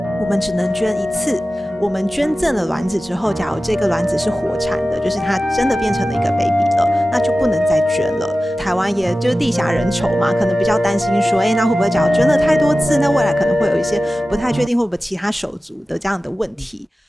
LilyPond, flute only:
\new Staff \with { instrumentName = "Flute" } { \time 3/4 \key ees \minor \tempo 4 = 62 ees''2 r4 | \key ees \major r8 d''8 ees''4 g''4 | f''4 ees''4. r8 | r8 c''8 d''4 f''4 |
ees''4 d''4. r8 | }